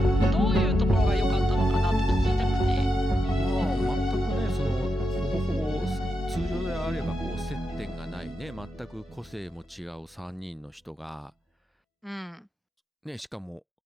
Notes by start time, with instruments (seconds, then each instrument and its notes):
Already playing: sub bass F#1, ambient pad F#3 C#4 F#4 A4, violin section F#5
0.05 synth arpeggio sound F#3, taiko
0.21 double bass section F#1, cello section F#2, viola section F#3 F#4, synth arpeggio sound C#4, violin section A4 C#5, taiko high
0.38 synth arpeggio sound A3, taiko high
0.55 double bass section F#1, cello section F#2, viola section F#3 F#4, synth arpeggio sound F#3, violin section A4 C#5, taiko high
0.72 synth arpeggio sound A3, taiko low
0.89 sub bass F#1, cello section F#2, synth arpeggio sound F#3, ambient pad A3 C#4 F#4 A4, violin section F#5, taiko
1.07 cello section F#2, synth arpeggio sound F#4
1.24 cello section F#2, synth arpeggio sound C#4
1.41 cello section F#2, synth arpeggio sound F#4
1.58 cello section F#2, synth arpeggio sound F#3, violin section A5
1.75 cello section F#2, synth arpeggio sound F#4
1.92 cello section F#2, synth arpeggio sound A3
2.09 cello section F#2, synth arpeggio sound F#3, taiko
2.26 cello section F#2, synth arpeggio sound F#4, violin section F#5
2.43 cello section F#2, synth arpeggio sound F#4
2.60 cello section F#2, synth arpeggio sound F#3, taiko
2.77 cello section F#2, synth arpeggio sound C#4
3.10 cello section F#2, synth arpeggio sound F#3, taiko
3.28 cello section F#2, synth arpeggio sound F#4, violin section E5
3.62 cello section F#2, synth arpeggio sound F#3, violin section F#5
3.79 cello section F#2, synth arpeggio sound F#4
3.96 cello section F#2, synth arpeggio sound C#4
4.12 cello section F#2, synth arpeggio sound F#4
4.30 cello section F#2, synth arpeggio sound F#3, violin section C#5
4.47 cello section F#2, synth arpeggio sound F#4
4.64 cello section F#2, synth arpeggio sound A3
4.81 cello section F#2, synth arpeggio sound F#3
4.98 cello section F#2, synth arpeggio sound F#4, violin section C#5
5.15 cello section F#2, synth arpeggio sound F#4
5.32 cello section F#2, synth arpeggio sound F#3
5.49 cello section F#2, synth arpeggio sound C#4
5.66 violin section F#5
5.83 cello section F#2, synth arpeggio sound F#3
6.01 cello section F#2, synth arpeggio sound F#4
6.34 sub bass E1, cello section E2, synth arpeggio sound E3, ambient pad G#3 B3 G#4 B4, violin section E5, taiko
6.51 cello section E2, synth arpeggio sound E4
6.69 cello section E2, synth arpeggio sound B3
6.85 cello section E2, synth arpeggio sound E4
7.03 cello section E2, synth arpeggio sound E3, violin section G#5
7.20 cello section E2, synth arpeggio sound E4
7.37 cello section E2, synth arpeggio sound G#3
7.54 cello section E2, synth arpeggio sound E3
7.71 cello section E2, synth arpeggio sound E4, violin section E5
7.88 cello section E2, synth arpeggio sound E4
8.05 cello section E2, synth arpeggio sound E3
8.22 cello section E2, synth arpeggio sound B3
8.56 cello section E2, synth arpeggio sound E3
8.74 cello section E2, synth arpeggio sound E4, violin section D5
9.08 cello section E2, synth arpeggio sound E3, violin section E5
9.25 cello section E2, synth arpeggio sound E4
9.42 cello section E2, synth arpeggio sound B3
9.59 cello section E2, synth arpeggio sound E4
9.76 cello section E2, synth arpeggio sound E3, violin section B4
9.93 cello section E2, synth arpeggio sound E4
10.11 cello section E2, synth arpeggio sound G#3
10.27 cello section E2, synth arpeggio sound E3
10.44 cello section E2, synth arpeggio sound E4, violin section B4
10.61 cello section E2, synth arpeggio sound E4
10.78 cello section E2, synth arpeggio sound E3
10.95 cello section E2, synth arpeggio sound B3
11.13 violin section E5
11.30 cello section E2, synth arpeggio sound E3
11.47 cello section E2, synth arpeggio sound E4